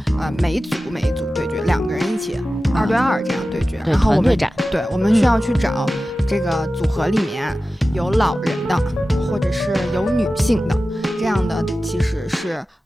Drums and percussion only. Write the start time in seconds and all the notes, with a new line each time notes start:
0.07 kick, closed hi-hat
0.39 kick, shaker
0.71 snare, closed hi-hat
1.03 kick, shaker
1.36 closed hi-hat
1.68 kick, shaker
2.00 snare, closed hi-hat
2.33 shaker
2.65 kick, closed hi-hat
2.97 shaker
3.29 snare, closed hi-hat
3.61 kick, shaker
3.93 kick, closed hi-hat
4.26 kick, shaker
4.59 snare, closed hi-hat
4.91 shaker
5.23 kick, closed hi-hat
5.55 kick, shaker
5.87 snare, closed hi-hat
6.19 kick, shaker
6.51 closed hi-hat
6.84 kick, shaker
7.16 snare, closed hi-hat
7.49 shaker
7.81 kick, closed hi-hat
8.13 kick, closed hi-hat, shaker
8.46 snare, closed hi-hat
8.77 kick, shaker
9.10 kick, closed hi-hat
9.42 kick, shaker
9.75 snare, closed hi-hat
10.07 shaker
10.39 kick, closed hi-hat
10.71 kick, shaker
11.04 snare, closed hi-hat
11.35 kick, shaker
11.68 closed hi-hat
12.00 kick, shaker
12.32 snare, closed hi-hat